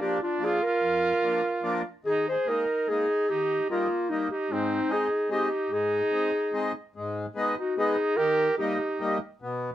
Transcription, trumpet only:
0, 0, Header, 1, 2, 480
1, 0, Start_track
1, 0, Key_signature, -4, "major"
1, 0, Tempo, 408441
1, 945, Time_signature, 3, 2, 24, 8
1, 11451, End_track
2, 0, Start_track
2, 0, Title_t, "Trumpet"
2, 0, Program_c, 0, 56
2, 28, Note_on_c, 0, 62, 64
2, 235, Note_off_c, 0, 62, 0
2, 276, Note_on_c, 0, 62, 70
2, 526, Note_on_c, 0, 65, 81
2, 543, Note_off_c, 0, 62, 0
2, 767, Note_off_c, 0, 65, 0
2, 767, Note_on_c, 0, 65, 94
2, 2189, Note_off_c, 0, 65, 0
2, 2448, Note_on_c, 0, 63, 92
2, 2657, Note_off_c, 0, 63, 0
2, 2710, Note_on_c, 0, 68, 68
2, 2940, Note_on_c, 0, 63, 70
2, 2958, Note_off_c, 0, 68, 0
2, 3415, Note_off_c, 0, 63, 0
2, 3415, Note_on_c, 0, 63, 72
2, 3865, Note_off_c, 0, 63, 0
2, 3865, Note_on_c, 0, 63, 87
2, 4330, Note_off_c, 0, 63, 0
2, 4357, Note_on_c, 0, 58, 69
2, 4823, Note_off_c, 0, 58, 0
2, 4823, Note_on_c, 0, 58, 61
2, 5052, Note_off_c, 0, 58, 0
2, 5076, Note_on_c, 0, 63, 78
2, 5315, Note_on_c, 0, 60, 99
2, 5333, Note_off_c, 0, 63, 0
2, 5789, Note_on_c, 0, 63, 72
2, 5806, Note_off_c, 0, 60, 0
2, 6245, Note_off_c, 0, 63, 0
2, 6260, Note_on_c, 0, 63, 69
2, 6731, Note_off_c, 0, 63, 0
2, 6731, Note_on_c, 0, 63, 88
2, 7934, Note_off_c, 0, 63, 0
2, 8905, Note_on_c, 0, 63, 57
2, 9123, Note_off_c, 0, 63, 0
2, 9123, Note_on_c, 0, 63, 82
2, 9602, Note_on_c, 0, 67, 112
2, 9620, Note_off_c, 0, 63, 0
2, 10080, Note_off_c, 0, 67, 0
2, 10087, Note_on_c, 0, 63, 71
2, 10758, Note_off_c, 0, 63, 0
2, 11451, End_track
0, 0, End_of_file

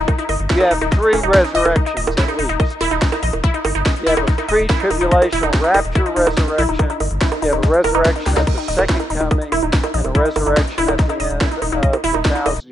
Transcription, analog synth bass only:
0, 0, Header, 1, 2, 480
1, 0, Start_track
1, 0, Tempo, 419580
1, 92, Time_signature, 4, 2, 24, 8
1, 14421, End_track
2, 0, Start_track
2, 0, Title_t, "Analog synth bass"
2, 0, Program_c, 0, 38
2, 331, Note_on_c, 0, 31, 94
2, 416, Note_off_c, 0, 31, 0
2, 451, Note_on_c, 0, 31, 86
2, 536, Note_off_c, 0, 31, 0
2, 811, Note_on_c, 0, 27, 97
2, 896, Note_off_c, 0, 27, 0
2, 931, Note_on_c, 0, 27, 80
2, 1017, Note_off_c, 0, 27, 0
2, 1291, Note_on_c, 0, 27, 94
2, 1377, Note_off_c, 0, 27, 0
2, 1411, Note_on_c, 0, 27, 86
2, 1497, Note_off_c, 0, 27, 0
2, 1771, Note_on_c, 0, 27, 92
2, 1856, Note_off_c, 0, 27, 0
2, 1891, Note_on_c, 0, 27, 78
2, 1976, Note_off_c, 0, 27, 0
2, 2251, Note_on_c, 0, 27, 101
2, 2337, Note_off_c, 0, 27, 0
2, 2371, Note_on_c, 0, 27, 84
2, 2457, Note_off_c, 0, 27, 0
2, 2731, Note_on_c, 0, 27, 100
2, 2816, Note_off_c, 0, 27, 0
2, 2851, Note_on_c, 0, 27, 82
2, 2937, Note_off_c, 0, 27, 0
2, 3211, Note_on_c, 0, 27, 93
2, 3297, Note_off_c, 0, 27, 0
2, 3331, Note_on_c, 0, 27, 79
2, 3417, Note_off_c, 0, 27, 0
2, 3691, Note_on_c, 0, 34, 91
2, 3777, Note_off_c, 0, 34, 0
2, 3811, Note_on_c, 0, 27, 83
2, 3896, Note_off_c, 0, 27, 0
2, 4171, Note_on_c, 0, 31, 96
2, 4256, Note_off_c, 0, 31, 0
2, 4291, Note_on_c, 0, 31, 82
2, 4377, Note_off_c, 0, 31, 0
2, 4651, Note_on_c, 0, 27, 98
2, 4737, Note_off_c, 0, 27, 0
2, 4771, Note_on_c, 0, 27, 84
2, 4857, Note_off_c, 0, 27, 0
2, 5131, Note_on_c, 0, 27, 92
2, 5217, Note_off_c, 0, 27, 0
2, 5251, Note_on_c, 0, 27, 88
2, 5336, Note_off_c, 0, 27, 0
2, 5611, Note_on_c, 0, 27, 90
2, 5697, Note_off_c, 0, 27, 0
2, 5731, Note_on_c, 0, 27, 86
2, 5816, Note_off_c, 0, 27, 0
2, 6091, Note_on_c, 0, 27, 102
2, 6176, Note_off_c, 0, 27, 0
2, 6210, Note_on_c, 0, 27, 82
2, 6296, Note_off_c, 0, 27, 0
2, 6570, Note_on_c, 0, 27, 96
2, 6656, Note_off_c, 0, 27, 0
2, 6690, Note_on_c, 0, 27, 80
2, 6776, Note_off_c, 0, 27, 0
2, 7051, Note_on_c, 0, 27, 90
2, 7136, Note_off_c, 0, 27, 0
2, 7170, Note_on_c, 0, 27, 83
2, 7256, Note_off_c, 0, 27, 0
2, 7531, Note_on_c, 0, 34, 95
2, 7616, Note_off_c, 0, 34, 0
2, 7651, Note_on_c, 0, 27, 84
2, 7736, Note_off_c, 0, 27, 0
2, 8011, Note_on_c, 0, 31, 92
2, 8096, Note_off_c, 0, 31, 0
2, 8131, Note_on_c, 0, 31, 81
2, 8216, Note_off_c, 0, 31, 0
2, 8491, Note_on_c, 0, 27, 94
2, 8576, Note_off_c, 0, 27, 0
2, 8611, Note_on_c, 0, 27, 80
2, 8696, Note_off_c, 0, 27, 0
2, 8971, Note_on_c, 0, 27, 92
2, 9056, Note_off_c, 0, 27, 0
2, 9091, Note_on_c, 0, 27, 87
2, 9176, Note_off_c, 0, 27, 0
2, 9451, Note_on_c, 0, 37, 91
2, 9537, Note_off_c, 0, 37, 0
2, 9571, Note_on_c, 0, 37, 83
2, 9657, Note_off_c, 0, 37, 0
2, 9931, Note_on_c, 0, 27, 93
2, 10017, Note_off_c, 0, 27, 0
2, 10051, Note_on_c, 0, 27, 78
2, 10137, Note_off_c, 0, 27, 0
2, 10411, Note_on_c, 0, 27, 97
2, 10497, Note_off_c, 0, 27, 0
2, 10531, Note_on_c, 0, 27, 80
2, 10616, Note_off_c, 0, 27, 0
2, 10891, Note_on_c, 0, 27, 91
2, 10977, Note_off_c, 0, 27, 0
2, 11011, Note_on_c, 0, 27, 83
2, 11096, Note_off_c, 0, 27, 0
2, 11371, Note_on_c, 0, 34, 97
2, 11456, Note_off_c, 0, 34, 0
2, 11490, Note_on_c, 0, 27, 83
2, 11576, Note_off_c, 0, 27, 0
2, 11850, Note_on_c, 0, 31, 99
2, 11936, Note_off_c, 0, 31, 0
2, 11971, Note_on_c, 0, 31, 81
2, 12056, Note_off_c, 0, 31, 0
2, 12331, Note_on_c, 0, 27, 100
2, 12416, Note_off_c, 0, 27, 0
2, 12451, Note_on_c, 0, 27, 83
2, 12536, Note_off_c, 0, 27, 0
2, 12811, Note_on_c, 0, 27, 93
2, 12896, Note_off_c, 0, 27, 0
2, 12931, Note_on_c, 0, 27, 85
2, 13016, Note_off_c, 0, 27, 0
2, 13291, Note_on_c, 0, 27, 94
2, 13376, Note_off_c, 0, 27, 0
2, 13411, Note_on_c, 0, 27, 84
2, 13496, Note_off_c, 0, 27, 0
2, 13771, Note_on_c, 0, 27, 101
2, 13856, Note_off_c, 0, 27, 0
2, 13891, Note_on_c, 0, 27, 84
2, 13977, Note_off_c, 0, 27, 0
2, 14251, Note_on_c, 0, 27, 95
2, 14337, Note_off_c, 0, 27, 0
2, 14371, Note_on_c, 0, 27, 83
2, 14421, Note_off_c, 0, 27, 0
2, 14421, End_track
0, 0, End_of_file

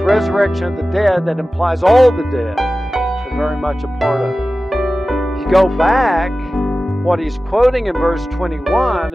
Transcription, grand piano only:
0, 0, Header, 1, 2, 480
1, 0, Start_track
1, 0, Tempo, 715137
1, 58, Time_signature, 4, 2, 24, 8
1, 6107, End_track
2, 0, Start_track
2, 0, Title_t, "Grand piano"
2, 0, Program_c, 0, 0
2, 0, Control_c, 0, 64, 127
2, 0, Note_on_c, 0, 67, 60
2, 0, Note_on_c, 0, 74, 83
2, 59, Note_on_c, 0, 76, 87
2, 60, Note_on_c, 0, 52, 51
2, 64, Note_on_c, 0, 55, 41
2, 68, Note_on_c, 0, 59, 53
2, 70, Note_off_c, 0, 67, 0
2, 70, Note_on_c, 0, 67, 63
2, 378, Note_off_c, 0, 52, 0
2, 380, Note_off_c, 0, 55, 0
2, 383, Note_off_c, 0, 59, 0
2, 991, Note_off_c, 0, 76, 0
2, 997, Note_off_c, 0, 67, 0
2, 1249, Note_on_c, 0, 71, 82
2, 1266, Note_on_c, 0, 62, 62
2, 1715, Note_off_c, 0, 62, 0
2, 1729, Note_on_c, 0, 79, 94
2, 1733, Note_off_c, 0, 71, 0
2, 1743, Note_on_c, 0, 71, 68
2, 1784, Note_off_c, 0, 79, 0
2, 1796, Note_off_c, 0, 71, 0
2, 1969, Note_on_c, 0, 78, 93
2, 1984, Note_on_c, 0, 71, 78
2, 1988, Control_c, 0, 64, 0
2, 1991, Note_off_c, 0, 74, 0
2, 2114, Control_c, 0, 64, 127
2, 2217, Note_on_c, 0, 50, 50
2, 2224, Note_on_c, 0, 59, 51
2, 2674, Note_off_c, 0, 71, 0
2, 2692, Note_on_c, 0, 76, 97
2, 2706, Note_on_c, 0, 67, 76
2, 2715, Note_off_c, 0, 78, 0
2, 3148, Note_off_c, 0, 76, 0
2, 3155, Note_off_c, 0, 67, 0
2, 3167, Note_on_c, 0, 74, 78
2, 3184, Note_on_c, 0, 66, 54
2, 3395, Note_off_c, 0, 74, 0
2, 3404, Note_off_c, 0, 66, 0
2, 3411, Note_on_c, 0, 71, 70
2, 3426, Note_on_c, 0, 62, 62
2, 3630, Note_off_c, 0, 50, 0
2, 3634, Note_off_c, 0, 59, 0
2, 3658, Note_on_c, 0, 50, 48
2, 3663, Note_on_c, 0, 55, 46
2, 3665, Note_on_c, 0, 59, 51
2, 3666, Control_c, 0, 64, 0
2, 3803, Control_c, 0, 64, 127
2, 3874, Note_off_c, 0, 62, 0
2, 3881, Note_off_c, 0, 71, 0
2, 3891, Note_on_c, 0, 71, 81
2, 3905, Note_on_c, 0, 62, 63
2, 4370, Note_off_c, 0, 50, 0
2, 4372, Note_off_c, 0, 55, 0
2, 4376, Note_off_c, 0, 59, 0
2, 4380, Note_on_c, 0, 50, 45
2, 4382, Note_on_c, 0, 55, 38
2, 4386, Note_on_c, 0, 59, 47
2, 4595, Note_off_c, 0, 50, 0
2, 4596, Note_off_c, 0, 55, 0
2, 4598, Note_off_c, 0, 59, 0
2, 5313, Note_off_c, 0, 62, 0
2, 5324, Note_off_c, 0, 71, 0
2, 5334, Note_on_c, 0, 71, 60
2, 5347, Note_on_c, 0, 62, 50
2, 5794, Note_off_c, 0, 62, 0
2, 5815, Note_on_c, 0, 74, 86
2, 5823, Control_c, 0, 64, 0
2, 5828, Note_on_c, 0, 66, 64
2, 5829, Note_off_c, 0, 71, 0
2, 5926, Control_c, 0, 64, 127
2, 6107, Note_off_c, 0, 66, 0
2, 6107, Note_off_c, 0, 74, 0
2, 6107, End_track
0, 0, End_of_file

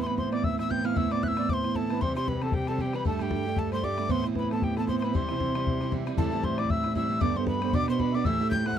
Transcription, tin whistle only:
0, 0, Header, 1, 2, 480
1, 0, Start_track
1, 0, Key_signature, 0, "major"
1, 0, Tempo, 260643
1, 1772, Time_signature, 4, 2, 24, 8
1, 16173, End_track
2, 0, Start_track
2, 0, Title_t, "Tin whistle"
2, 0, Program_c, 0, 75
2, 35, Note_on_c, 0, 84, 74
2, 120, Note_on_c, 0, 83, 104
2, 147, Note_off_c, 0, 84, 0
2, 316, Note_off_c, 0, 83, 0
2, 327, Note_on_c, 0, 84, 78
2, 579, Note_off_c, 0, 84, 0
2, 611, Note_on_c, 0, 86, 95
2, 811, Note_on_c, 0, 88, 99
2, 838, Note_off_c, 0, 86, 0
2, 1081, Note_off_c, 0, 88, 0
2, 1099, Note_on_c, 0, 88, 97
2, 1303, Note_on_c, 0, 91, 100
2, 1330, Note_off_c, 0, 88, 0
2, 1571, Note_on_c, 0, 89, 93
2, 1599, Note_off_c, 0, 91, 0
2, 1781, Note_on_c, 0, 88, 112
2, 1808, Note_off_c, 0, 89, 0
2, 2056, Note_on_c, 0, 86, 100
2, 2084, Note_off_c, 0, 88, 0
2, 2268, Note_on_c, 0, 90, 93
2, 2296, Note_off_c, 0, 86, 0
2, 2357, Note_on_c, 0, 88, 101
2, 2375, Note_off_c, 0, 90, 0
2, 2755, Note_on_c, 0, 86, 101
2, 2782, Note_off_c, 0, 88, 0
2, 2826, Note_on_c, 0, 84, 110
2, 2844, Note_off_c, 0, 86, 0
2, 3238, Note_on_c, 0, 81, 95
2, 3266, Note_off_c, 0, 84, 0
2, 3705, Note_on_c, 0, 84, 90
2, 3732, Note_off_c, 0, 81, 0
2, 3966, Note_off_c, 0, 84, 0
2, 3977, Note_on_c, 0, 84, 98
2, 4201, Note_on_c, 0, 83, 83
2, 4229, Note_off_c, 0, 84, 0
2, 4462, Note_on_c, 0, 81, 85
2, 4490, Note_off_c, 0, 83, 0
2, 4670, Note_on_c, 0, 79, 98
2, 4698, Note_off_c, 0, 81, 0
2, 4938, Note_on_c, 0, 81, 88
2, 4966, Note_off_c, 0, 79, 0
2, 5175, Note_on_c, 0, 79, 95
2, 5203, Note_off_c, 0, 81, 0
2, 5440, Note_on_c, 0, 83, 78
2, 5468, Note_off_c, 0, 79, 0
2, 5636, Note_off_c, 0, 83, 0
2, 5663, Note_on_c, 0, 81, 91
2, 5924, Note_on_c, 0, 79, 94
2, 5952, Note_off_c, 0, 81, 0
2, 6607, Note_on_c, 0, 81, 88
2, 6635, Note_off_c, 0, 79, 0
2, 6867, Note_off_c, 0, 81, 0
2, 6882, Note_on_c, 0, 84, 84
2, 7075, Note_on_c, 0, 86, 99
2, 7103, Note_off_c, 0, 84, 0
2, 7575, Note_on_c, 0, 84, 111
2, 7602, Note_off_c, 0, 86, 0
2, 7831, Note_off_c, 0, 84, 0
2, 8072, Note_on_c, 0, 83, 80
2, 8302, Note_off_c, 0, 83, 0
2, 8322, Note_on_c, 0, 81, 81
2, 8539, Note_on_c, 0, 79, 90
2, 8566, Note_off_c, 0, 81, 0
2, 8793, Note_off_c, 0, 79, 0
2, 8813, Note_on_c, 0, 81, 85
2, 8977, Note_off_c, 0, 81, 0
2, 8988, Note_on_c, 0, 84, 99
2, 9176, Note_off_c, 0, 84, 0
2, 9187, Note_on_c, 0, 84, 57
2, 9284, Note_on_c, 0, 83, 85
2, 9312, Note_off_c, 0, 84, 0
2, 9504, Note_on_c, 0, 84, 79
2, 9531, Note_off_c, 0, 83, 0
2, 10923, Note_off_c, 0, 84, 0
2, 11376, Note_on_c, 0, 81, 82
2, 11865, Note_on_c, 0, 84, 80
2, 11892, Note_off_c, 0, 81, 0
2, 12135, Note_on_c, 0, 86, 85
2, 12162, Note_off_c, 0, 84, 0
2, 12343, Note_on_c, 0, 88, 104
2, 12371, Note_off_c, 0, 86, 0
2, 12814, Note_off_c, 0, 88, 0
2, 12825, Note_on_c, 0, 88, 90
2, 13283, Note_on_c, 0, 86, 102
2, 13311, Note_off_c, 0, 88, 0
2, 13566, Note_on_c, 0, 84, 89
2, 13594, Note_off_c, 0, 86, 0
2, 13753, Note_off_c, 0, 84, 0
2, 13764, Note_on_c, 0, 83, 88
2, 14261, Note_on_c, 0, 86, 105
2, 14288, Note_off_c, 0, 83, 0
2, 14525, Note_off_c, 0, 86, 0
2, 14544, Note_on_c, 0, 84, 76
2, 14727, Note_on_c, 0, 83, 96
2, 14755, Note_off_c, 0, 84, 0
2, 15004, Note_on_c, 0, 86, 87
2, 15032, Note_off_c, 0, 83, 0
2, 15193, Note_on_c, 0, 88, 107
2, 15220, Note_off_c, 0, 86, 0
2, 15657, Note_off_c, 0, 88, 0
2, 15668, Note_on_c, 0, 91, 96
2, 15957, Note_on_c, 0, 90, 96
2, 15984, Note_off_c, 0, 91, 0
2, 16173, Note_off_c, 0, 90, 0
2, 16173, End_track
0, 0, End_of_file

